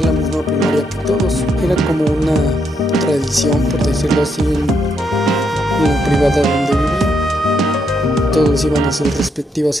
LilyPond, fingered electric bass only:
\new Staff \with { instrumentName = "Fingered electric bass" } { \clef bass \time 4/4 \key ees \mixolydian \tempo 4 = 103 ees,8. g,8. g,,8 bes,,8. des,16 ees,16 r16 c,16 des,16 | ees,8. g,8. g,,8 bes,,8. des,16 ees,16 r16 des,16 ees,16 | f,8. aes,8. aes,,8 c,8. ees,16 f,16 r16 c,16 des,16 | ees,8. g,8. g,,8 bes,,8. des,16 ees,16 r16 des,16 c,16 | }